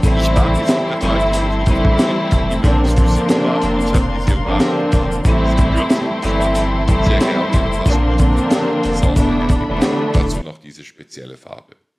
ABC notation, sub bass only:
X:1
M:4/4
L:1/16
Q:"Swing 16ths" 1/4=92
K:Aphr
V:1 name="Sub bass" clef=bass
A,,,4 z2 G,,,4- G,,, A,,, z2 F,,,2 | B,,,4 z2 F,,,4- F,,, G,,, z2 E,,,2 | A,,,4 z2 G,,,4- G,,, A,,, z2 F,,,2 | B,,,4 z2 F,,,2 E,,,3 E,,, z2 E,,,2 |]